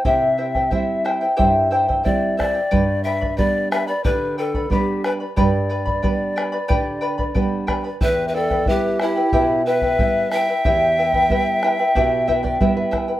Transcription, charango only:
\new Staff \with { instrumentName = "Charango" } { \time 4/4 \key e \minor \tempo 4 = 91 <e' g' c'' e'' g''>8 <e' c'' e'' g''>16 <e' c'' g''>16 <e' c'' e'' g''>8 <e' c'' e'' g''>16 <e' c'' g''>16 <e' g' c'' e'' g''>8 <e' c'' e'' g''>16 <e' c'' g''>16 <e' c'' e'' g''>8 <e' c'' e'' g''>16 <e' c'' g''>16 | <g' b' d'' g'' b''>8 <b' d'' g'' b''>16 <b' d'' b''>16 <b' d'' g'' b''>8 <b' d'' g'' b''>16 <b' d'' b''>16 <g' b' d'' g'' b''>8 <b' d'' g'' b''>16 <b' d'' b''>16 <b' d'' g'' b''>8 <b' d'' g'' b''>16 <b' d'' b''>16 | <g' b' d'' g'' b''>8 <b' d'' g'' b''>16 <b' d'' b''>16 <b' d'' g'' b''>8 <b' d'' g'' b''>16 <b' d'' b''>16 <g' b' d'' g'' b''>8 <b' d'' g'' b''>16 <b' d'' b''>16 <b' d'' g'' b''>8 <b' d'' g'' b''>16 <b' d'' b''>16 | <e' g' b' e'' g''>8 <e' b' e'' g''>16 <e' b' g''>16 <e' b' e'' g''>8 <e' b' e'' g''>16 <e' b' g''>16 <e' g' b' e'' g''>8 <e' b' e'' g''>16 <e' b' g''>16 <e' b' e'' g''>8 <e' b' e'' g''>16 <e' b' g''>16 |
<e' g' b' e'' g''>8 <e' b' e'' g''>16 <e' b' g''>16 <e' b' e'' g''>8 <e' b' e'' g''>16 <e' b' g''>16 <e' g' b' e'' g''>8 <e' b' e'' g''>16 <e' b' g''>16 <e' b' e'' g''>8 <e' b' e'' g''>16 <e' b' g''>16 | }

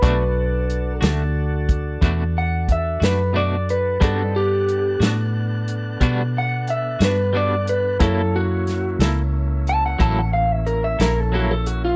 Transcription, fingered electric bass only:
\new Staff \with { instrumentName = "Fingered electric bass" } { \clef bass \time 12/8 \key b \minor \tempo 4. = 60 b,,4. d,4. e,4. fis,4. | g,4. a,4. b,4. g,4. | fis,4. cis,4. a,,4. ais,,4. | }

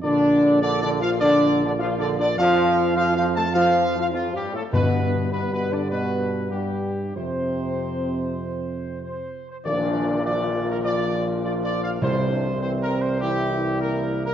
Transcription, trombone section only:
\new Staff \with { instrumentName = "Trombone section" } { \clef bass \time 4/4 \key f \lydian \tempo 4 = 102 << { d4 \tuplet 3/2 { d8 d8 f8 } d8. d16 \tuplet 3/2 { f8 d8 d8 } | f4 \tuplet 3/2 { f8 f8 a8 } f8. f16 \tuplet 3/2 { f,8 g,8 a,8 } | b,4 \tuplet 3/2 { b,8 b,8 d8 } b,4 g,4 | c2.~ c8 r8 |
\key bes \lydian f'4 f'4 f'4 f'4 | c'4 c'4 c'4 bes4 | } \\ { r1 | r1 | r1 | r1 |
f4 f4 f4 f4 | e4 e4 e2 | } >> }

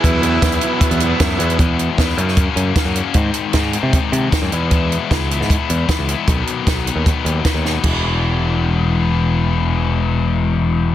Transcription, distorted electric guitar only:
\new Staff \with { instrumentName = "Distorted electric guitar" } { \clef bass \time 4/4 \key e \major \tempo 4 = 153 <e fis b e'>8 <e fis b e'>8 <e fis b e'>8 <e fis b e'>8 <e fis b e'>8 <e fis b e'>8 <e fis b e'>8 <e fis b e'>8 | <e gis b e'>4 <e gis b e'>8 <fis, cis fis ais cis'>8 <fis, cis fis ais cis'>4 <fis, cis fis ais cis'>8 <fis, cis fis ais cis'>8 | <gis, dis gis bis dis'>4 <gis, dis gis bis dis'>8 <gis, dis gis bis dis'>8 <gis, dis gis bis dis'>4 <gis, dis gis bis dis'>8 <e gis b e'>8 | <e gis b e'>4 <e gis b e'>8 <e gis b e'>8 <e gis b e'>4 <e gis b e'>8 <e gis b e'>8 |
<b, dis fis b dis'>4 <b, dis fis b dis'>8 <b, dis fis b dis'>8 <b, dis fis b dis'>4 <b, dis fis b dis'>8 <b, dis fis b dis'>8 | <e gis b e'>1~ | <e gis b e'>1 | }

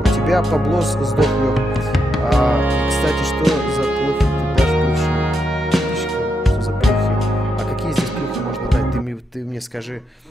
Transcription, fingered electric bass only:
\new Staff \with { instrumentName = "Fingered electric bass" } { \clef bass \time 6/8 \key des \major \tempo 4. = 53 aes,,4. aes,,4 c,8 | des,2~ des,8 d,8 | ees,2~ ees,8 g,,8 | aes,,2~ aes,,8 c,8 | }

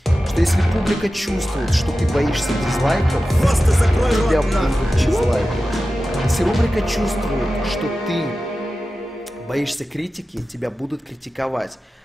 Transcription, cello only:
\new Staff \with { instrumentName = "Cello" } { \clef bass \time 4/4 \key f \minor \tempo 4 = 148 g8 r8 f4. g4. | bes4. c'2~ c'8 | g8 r8 f4. g4. | aes4. bes2~ bes8 |
aes1~ | aes1 | }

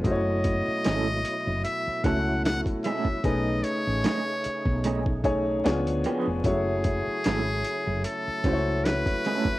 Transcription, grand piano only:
\new Staff \with { instrumentName = "Grand piano" } { \time 4/4 \key fis \dorian \tempo 4 = 75 <a cis' e' fis' bis' cis''>2 r8 <a cis' e' fis' a'>4. | <a cis' dis' gis' b'>2 r8 <a cis' dis' gis' cis''>8 <b d' eis' gis' cis''>4 | <a cis' e' fis' cis''>2 r8 <a cis' e' fis' bis' cis''>4. | }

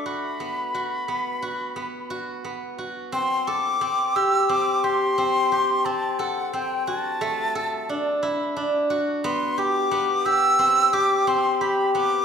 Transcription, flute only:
\new Staff \with { instrumentName = "Flute" } { \time 9/8 \key a \dorian \tempo 4. = 59 b''2.~ b''8 r4 | c'''8 d'''4 e'''8 d'''8 c'''4. a''8 | fis''8 g''8 a''2 r4. | c'''8 d'''4 e'''4 d'''8 c'''8 b''8 d'''8 | }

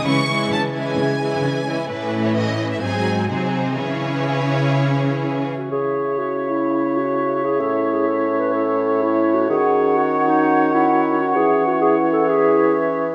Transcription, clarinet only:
\new Staff \with { instrumentName = "Clarinet" } { \time 4/4 \key cis \minor \tempo 4 = 128 r1 | r1 | r2. \tuplet 3/2 { e'4 fis'8 } | gis'4 \tuplet 3/2 { fis'4 e'8~ e'4 fis'8~ fis'4 gis'8 } |
\tuplet 3/2 { a'4 gis'8 a'4 b'8 } a'4 \tuplet 3/2 { e'4 fis'8 } | gis'4 \tuplet 3/2 { fis'4 dis'8~ dis'4 e'8~ e'4 fis'8 } | \tuplet 3/2 { gis'4 fis'8 gis'4 a'8 } gis'4 r4 | }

